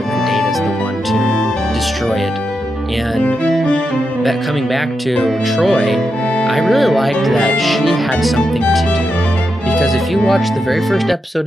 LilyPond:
<<
  \new Staff \with { instrumentName = "Violin" } { \time 2/4 \key g \major \tempo 4 = 120 a''4 g''8 b''8 | a''4 g''8. fis''16 | g''4 r4 | \key a \minor c''8 e''8 d''8 c''8 |
b'4. r8 | c''8 e''8 d''8 b'8 | a'4. r8 | cis''8 f''8 e''8 d''8 |
fis''8 a''8 g''8 e''8 | d''8 f''8 e''8. b'16 | a'4 r4 | }
  \new Staff \with { instrumentName = "Violin" } { \time 2/4 \key g \major d''4 b'4 | c''4 d''4 | b'4. r8 | \key a \minor c'8 e'8 d'8 c'8 |
b4. r8 | e'4 e'4 | e'2 | g'16 a'16 g'16 a'16 f'16 d'16 f'16 d'16 |
a'16 b'16 a'16 b'16 g'16 e'16 g'16 e'16 | a'16 f'16 a'16 f'16 gis'16 b'16 gis'16 b'16 | e'16 a'16 e'16 a'16 a'8 g'8 | }
  \new Staff \with { instrumentName = "Viola" } { \time 2/4 \key g \major d16 fis16 b16 d'16 e16 g16 b16 e'16 | a16 c'16 e'16 g'16 fis16 a16 d'16 fis'16 | b16 d'16 g'16 b'16 g'16 d'16 b16 d'16 | \key a \minor c'8 e'8 d'8 c'8 |
b4. r8 | c'8 a8 gis4 | a2 | g16 a16 g16 a16 f16 a16 f16 a16 |
a16 b16 a16 b16 g16 b16 g16 b16 | f16 a16 f16 a16 gis16 b16 gis16 b16 | a16 c'16 a16 c'16 a16 c'16 a16 c'16 | }
  \new Staff \with { instrumentName = "Cello" } { \clef bass \time 2/4 \key g \major b,4 g,4 | a,4 d,4 | g,4 d,4 | \key a \minor c8 e8 d8 c8 |
b,4. r8 | a,4 b,4 | c2 | cis4 d4 |
dis,4 e,4 | f,4 e,4 | a,4 a,4 | }
>>